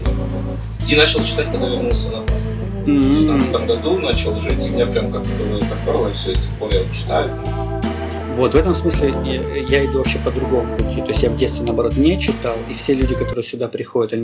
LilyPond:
<<
  \new Staff \with { instrumentName = "Tonewheel organ" } { \time 12/8 \key d \major \tempo 4. = 54 <g b cis'>8 r8 e'4 <g b c' cis'>8 a4 <fis g>4 <b c'>8 e'4 | <g b cis'>4. r2 <e' fis' g'>8 <e' g'>8 <e' g'>8 <e' a'>8 <e' a'>8 | <fis c' e' a'>8 <gis' a'>4 r8 <e' gis' a'>8 <c' e'>8 <a d'>8 <cis' d'>4 r4 c''8 | }
  \new Staff \with { instrumentName = "Fingered electric bass" } { \clef bass \time 12/8 \key d \major a,,4 a,,8 a,,4 a,,16 r16 a,,4 a,,8 e,4 e,8 | a,,4 a,,8 a,,4 a,,16 r16 a,,4 a,,8 e,4 e,8 | d,4 d,8 d,4 d,16 r16 d,4 d,8 a,,4 a,,8 | }
  \new DrumStaff \with { instrumentName = "Drums" } \drummode { \time 12/8 <hh bd>4 hh8 <hh sn>4 <hh bd>8 <hh bd>4 hh8 <hh sn>4 <hh bd>8 | <hh bd>4 <hh sn>8 <hh sn>4 <hh bd>8 <hh bd sn>4 hh8 <hh sn>4 <hh bd>8 | <hh bd>4 hh8 <hh sn>4 <hh bd>8 <hh bd>4 hh8 <hh sn>4 <hh bd>8 | }
>>